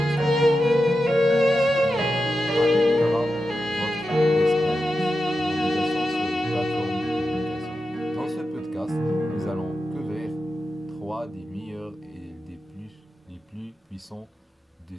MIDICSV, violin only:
0, 0, Header, 1, 2, 480
1, 0, Start_track
1, 0, Key_signature, -6, "minor"
1, 0, Tempo, 896861
1, 104, Time_signature, 4, 2, 24, 8
1, 1067, Tempo, 988468
1, 1547, Tempo, 1107011
1, 2027, Tempo, 1160542
1, 2987, Tempo, 1219512
1, 4427, Tempo, 1176471
1, 6348, End_track
2, 0, Start_track
2, 0, Title_t, "Violin"
2, 0, Program_c, 0, 40
2, 0, Note_on_c, 0, 68, 50
2, 100, Note_off_c, 0, 68, 0
2, 103, Note_on_c, 0, 70, 64
2, 330, Note_off_c, 0, 70, 0
2, 333, Note_on_c, 0, 71, 56
2, 570, Note_on_c, 0, 73, 70
2, 578, Note_off_c, 0, 71, 0
2, 1058, Note_on_c, 0, 68, 54
2, 1066, Note_off_c, 0, 73, 0
2, 1544, Note_on_c, 0, 70, 41
2, 1551, Note_off_c, 0, 68, 0
2, 1770, Note_on_c, 0, 68, 51
2, 1777, Note_off_c, 0, 70, 0
2, 2019, Note_off_c, 0, 68, 0
2, 2021, Note_on_c, 0, 66, 54
2, 3690, Note_off_c, 0, 66, 0
2, 6348, End_track
0, 0, End_of_file